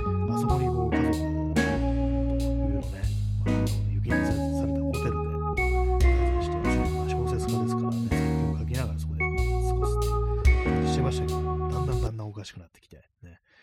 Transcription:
0.00 0.52 G#4 medium
0.06 0.26 F#2 medium
0.28 0.47 A#2 medium
0.49 1.72 D#2 medium
0.49 0.90 F#4 medium
0.49 kick soft
0.49 open hi-hat soft
0.92 1.10 D#3 medium
0.92 1.10 A#3 medium
0.92 1.10 C#4 medium
0.92 1.52 D#4 medium
0.92 1.10 F#4 medium
1.13 closed hi-hat soft
1.56 1.74 D#3 soft
1.56 1.74 A#3 medium
1.56 1.74 C#4 medium
1.56 2.80 C#4 medium
1.56 1.74 F#4 medium
1.56 snare medium
1.56 ride medium
1.75 2.78 A#1 medium
2.39 closed hi-hat soft
2.82 2.92 A#1 soft
2.82 open hi-hat soft
3.03 4.06 G#1 medium
3.03 kick soft
3.03 open hi-hat soft
3.46 3.64 F#3 soft
3.46 3.64 B3 medium
3.46 3.65 D#4 medium
3.46 snare soft
3.66 closed hi-hat medium
4.09 4.28 D#2 medium
4.09 4.28 F#3 medium
4.09 4.28 B3 medium
4.09 4.91 C#4 medium
4.09 4.29 D#4 medium
4.09 open hi-hat soft
4.30 5.53 D#2 medium
4.30 kick soft
4.30 open hi-hat soft
4.93 5.53 G#4 medium
4.93 closed hi-hat soft
5.57 6.38 B1 medium
5.57 6.02 F#4 medium
5.57 kick soft
5.57 open hi-hat soft
6.00 6.67 F4 medium
6.00 kick medium
6.00 ride medium
6.41 6.61 D#2 medium
6.63 6.83 A#1 medium
6.63 6.82 F#3 medium
6.63 6.82 B3 soft
6.63 6.83 D#4 medium
6.63 open hi-hat soft
6.67 7.89 F#4 medium
6.84 7.44 D#2 medium
6.84 kick soft
6.84 open hi-hat soft
7.47 8.07 A#2 medium
7.47 closed hi-hat medium
7.92 open hi-hat soft
8.11 9.34 D#2 medium
8.11 8.50 D#3 soft
8.11 8.50 A#3 medium
8.11 8.51 C#4 medium
8.11 8.51 F#4 medium
8.11 kick soft
8.11 open hi-hat soft
8.74 closed hi-hat medium
9.20 9.85 F#4 medium
9.38 10.41 A#1 medium
9.38 kick soft
9.38 open hi-hat soft
9.82 10.42 G#4 medium
10.01 closed hi-hat soft
10.45 10.55 A#1 soft
10.45 12.07 F#4 medium
10.45 kick medium
10.45 ride medium
10.65 11.89 D#2 medium
10.65 11.05 D#3 soft
10.65 11.05 A#3 soft
10.65 11.05 C#4 soft
10.65 11.05 F#4 medium
11.28 closed hi-hat soft
11.72 open hi-hat soft
11.92 12.07 A#1 medium
11.92 kick soft
11.92 open hi-hat soft

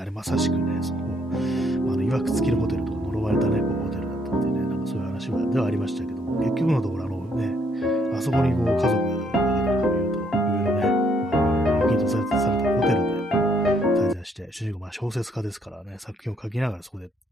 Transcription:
0.26 2.30 F2 medium
0.26 1.30 C3 soft
0.34 2.33 G#3 soft
0.34 2.35 D#4 medium
1.31 2.29 C3 soft
1.31 2.33 G3 soft
1.31 2.33 C4 soft
1.58 1.92 F4 soft
1.83 2.21 G4 soft
2.08 2.42 G#4 soft
2.27 3.30 D2 medium
2.27 3.32 C3 soft
2.34 3.31 F3 soft
2.34 3.35 E4 medium
3.30 4.31 C#2 medium
3.30 4.32 C#3 soft
3.30 4.32 F3 medium
3.30 4.31 A#3 soft
3.34 4.33 B3 soft
3.34 4.31 D#4 medium
4.32 6.26 C3 soft
4.32 6.32 G3 soft
4.32 5.30 A#3 soft
4.32 6.33 D#4 medium
5.31 6.30 A#3 soft
5.31 6.33 C4 soft
5.31 6.33 F4 soft
6.27 8.30 C3 soft
6.27 8.32 A#3 soft
6.34 8.33 C#4 soft
6.34 7.33 E4 medium
7.32 8.32 C4 soft
7.32 7.83 E4 soft
7.82 8.30 E4 medium
7.82 8.29 C#5 medium
8.33 8.76 F2 medium
8.33 8.43 G#4 medium
8.33 8.40 F5 medium
8.66 8.83 G4 medium
8.66 8.83 D#5 medium
8.83 9.18 F3 soft
8.83 9.18 G#3 soft
8.83 9.18 D#4 medium
8.83 9.31 C5 medium
8.83 9.34 G5 medium
9.34 9.77 C2 medium
9.34 9.66 G#4 medium
9.34 9.64 F5 medium
9.67 9.83 G4 medium
9.67 9.83 D#5 medium
9.83 10.18 F3 soft
9.83 10.18 G#3 soft
9.83 10.18 D#4 medium
9.83 10.29 C5 medium
10.33 10.76 G#2 medium
10.33 10.65 G#4 medium
10.33 10.67 F5 medium
10.66 10.82 F#4 medium
10.66 10.81 D#5 medium
10.82 11.18 G#3 medium
10.82 11.18 A#3 soft
10.82 11.18 C4 soft
10.82 11.18 F#4 medium
10.82 11.30 A#4 medium
10.82 11.34 F#5 medium
11.32 11.76 D#2 medium
11.32 11.76 D#3 medium
11.32 11.65 G#4 medium
11.32 11.67 F5 medium
11.65 11.82 F#4 medium
11.65 11.83 D#5 medium
11.81 12.18 G#3 soft
11.81 12.18 A#3 soft
11.81 12.18 C4 soft
11.81 12.29 D#4 medium
11.81 12.18 F#4 medium
11.81 12.33 C5 medium
12.31 12.76 C#2 medium
12.31 12.64 G#4 medium
12.31 12.66 F5 medium
12.64 12.82 G4 medium
12.64 12.80 D#5 medium
12.82 13.17 F3 medium
12.82 13.18 A#3 soft
12.82 13.18 C#4 soft
12.82 13.18 D#4 medium
12.82 13.30 A#4 medium
12.82 13.34 G5 medium
13.31 13.76 G#1 medium
13.31 13.76 G#2 medium
13.31 13.64 G#4 medium
13.31 13.66 F5 medium
13.65 13.72 G4 medium
13.65 13.70 D#5 medium
13.81 14.13 F3 medium
13.81 14.13 A#3 soft
13.81 14.13 C#4 soft
13.81 14.13 D#4 medium
13.81 14.13 F4 medium
13.81 14.13 C#5 medium

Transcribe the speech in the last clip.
あれまさしくね、そう。まあ、あの、曰く付きのホテルとか呪われたね、こう、ホテルだったっていうね、なんかそういう話は、ではありましたけども、結局のところ、あのね、あそこにこう、家族だけでね、こう言うと、冬のね、まあ、冬の雪に閉ざされたホテルで、こう、滞在して、主人公、まあ、小説家ですからね、作品を書きながらそこで